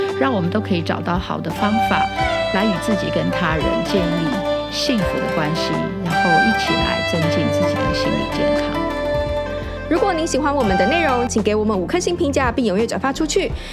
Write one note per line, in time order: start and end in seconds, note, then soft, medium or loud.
0.00 0.39 C3 soft
0.00 0.96 G3 medium
0.00 0.96 G4 medium
0.00 0.97 G4 medium
1.50 1.58 A5 medium
1.56 3.30 G3 medium
1.56 2.13 G4 medium
1.56 2.18 G5 medium
1.61 2.20 G5 loud
2.16 2.57 E4 medium
2.16 2.74 E5 medium
2.16 2.76 E5 medium
2.60 2.74 E4 medium
2.73 3.28 D4 medium
2.73 3.16 D5 medium
2.73 3.31 D5 medium
3.17 3.33 D5 medium
3.31 3.58 C4 medium
3.31 3.61 C5 medium
3.31 3.60 C5 medium
3.59 3.86 E4 medium
3.59 3.87 E5 medium
3.85 5.55 D3 medium
3.85 3.96 D4 medium
3.85 4.40 D5 loud
3.85 3.98 D5 medium
3.96 4.02 D4 medium
3.96 4.06 E5 medium
4.03 4.10 D4 medium
4.03 4.15 D5 medium
4.12 4.16 D4 medium
4.12 4.20 E5 medium
4.17 4.24 D4 medium
4.17 4.44 D5 medium
4.26 4.33 D4 medium
4.34 4.40 D4 medium
4.43 4.84 D4 medium
4.43 5.01 D5 medium
4.43 4.84 D5 medium
4.86 5.00 D4 medium
4.86 5.01 D5 medium
4.98 6.67 C3 medium
4.98 5.08 C4 medium
4.98 5.84 C5 medium
4.98 5.58 C5 medium
5.10 5.16 C4 medium
5.17 5.23 C4 medium
5.26 6.09 G3 medium
5.26 5.31 C4 medium
5.32 5.36 C4 medium
5.37 5.44 C4 medium
5.45 5.52 C4 medium
5.55 6.67 C4 soft
5.55 5.82 E4 medium
5.55 5.85 E5 medium
6.06 6.12 A4 medium
6.10 7.77 G3 medium
6.10 6.48 G4 loud
6.10 6.70 G5 loud
6.10 6.64 G5 loud
6.51 6.67 G4 medium
6.51 6.54 A4 medium
6.66 7.19 E4 medium
6.66 7.24 E5 loud
6.66 7.24 E5 medium
7.22 8.31 D3 medium
7.22 7.58 D4 medium
7.22 7.64 D5 medium
7.22 7.80 D5 loud
7.62 7.77 D4 medium
7.62 7.65 E4 medium
7.62 7.80 D5 medium
7.76 8.03 C4 medium
7.76 8.08 C5 medium
7.76 8.06 C5 medium
8.04 8.31 E4 medium
8.04 8.31 E5 medium
8.04 8.34 E5 medium
8.31 10.04 D3 medium
8.31 8.72 D4 medium
8.31 8.85 D5 medium
8.31 8.78 D5 medium
8.74 8.88 E4 medium
8.74 8.91 E5 medium
8.89 8.96 D4 medium
8.89 9.47 D5 medium
8.89 9.32 D5 medium
8.97 9.04 D4 soft
9.05 9.12 D4 medium
9.14 9.19 D4 medium
9.20 9.27 D4 soft
9.29 9.35 D4 soft
9.33 9.43 D4 medium
9.33 9.46 D5 medium
9.46 9.54 C5 medium
9.52 9.59 D5 medium
9.58 9.69 C5 medium
9.68 9.78 D5 medium
9.77 9.87 C5 medium
9.85 9.98 D5 medium
9.96 10.31 C4 medium
9.96 10.31 C5 medium
9.96 10.34 C5 medium
10.54 10.62 A5 medium
10.60 11.27 G3 medium
10.60 11.04 G4 medium
10.60 11.20 G5 medium
10.60 11.17 G5 loud
11.09 11.21 A4 medium
11.20 11.27 G5 medium